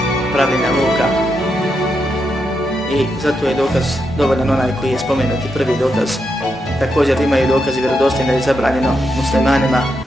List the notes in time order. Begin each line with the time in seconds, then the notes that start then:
Already playing: B1 F#3 D4 F#4 B4
0.10 C#6
0.35 D6
0.59 A1 G3 E4 A4 E5 C#6
0.86 B5
1.12 A5
1.38 D2 F#3 F#4 A4 D5 F#5
2.16 F#3
2.43 G3
2.70 A3 B5
2.93 A1 A2 A5
3.20 G#5
3.45 A3 E4 A4 C#5 F#5
3.71 E1 E2 E5
3.96 A5
4.20 A3 E4 A4 C#5 F#5
4.44 G#1 G#2 G#5
4.94 E3 E4 B4 D5 F#5
5.19 G#1 G#2 E5
5.42 D5
5.67 E3 E4 B4 D5 B5
5.93 A1 A2 A5
6.17 G#5
6.42 A3 E4 A4 C#5 F#5
6.66 E1 E2 E5
6.90 A5
7.15 A3 E4 A4 C#5 G#5
7.39 C#2 C#3 A5
7.88 A3 E4 A4 E5 G#5
8.12 C#2 C#3 F#5
8.35 E5
8.61 A3 E4 A4 E5
8.82 C#2 C#3 A5
9.09 A5
9.33 A3 G4 A4 E5
9.56 C#2 C#3 B5
9.81 C#6